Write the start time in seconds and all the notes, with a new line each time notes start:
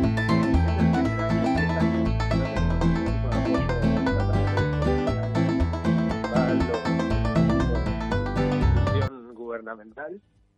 Already playing: E4
0.02 A1 A2 A3
0.17 E4 A5
0.28 E3 A3 C4 E4 A4 C6
0.43 A3 C4 E4 A5
0.54 E2 E4 G5
0.68 A3
0.78 E3 A3 C4 E4
0.93 C4 E4 F#5
1.04 A1 A2 E4 E5
1.19 E4
1.29 E3 A3 C4 E4 A4
1.42 C4 E4
1.46 G5
1.55 E2 A3 A5
1.69 E4
1.80 E3 A3 C4 E4 A4
1.94 E4
2.05 A1 A2 A3
2.20 A4
2.31 E3 A3 C4 E4 E5
2.45 A3
2.56 E1 E2 C5
2.70 E4
2.81 E3 A3 C4 E4 C5
2.95 A4
3.06 A1 A2 A3
3.32 E3 A3 C4 E4 A4
3.45 A3 C4 E4
3.54 E1 E2 D5
3.69 C5
3.82 E3 A3 C4 E4
3.96 C4 E4 A4
4.06 G1 G2 B4
4.20 G4
4.33 D3 G3 B3 G4
4.47 A4
4.57 D2 D3 B4
4.73 D4
4.82 D3 G3 B3 D5
4.87 G4
4.98 D4
5.07 A1 A2 E5
5.23 E4
5.35 E3 A3 C4 E4 A4
5.48 C4 E4 A4
5.60 E2 E4
5.73 E4
5.84 E3 A3 C4 E4 C5
5.98 E4
6.09 A1 A2 A4
6.24 C5
6.34 E3 A3 C4 E4 E5
6.48 A3 C4 E4
6.60 E2 A4
6.74 C5
6.85 E3 A3 C4 E4 A4
6.99 C5
7.10 A1 A2 A3
7.25 D5
7.35 C2 E3 A3 C4 E4 E5
7.49 C4 E4 D5
7.60 B1 B2 C5
7.75 E4
7.86 A1 A2 A3
8.00 A4
8.11 G1 G2 B4
8.26 G4
8.36 D3 G3 B3 G4 A4
8.51 B3
8.61 C2 F#2 A4
8.76 D4
8.87 B1 G2 D5
9.01 A4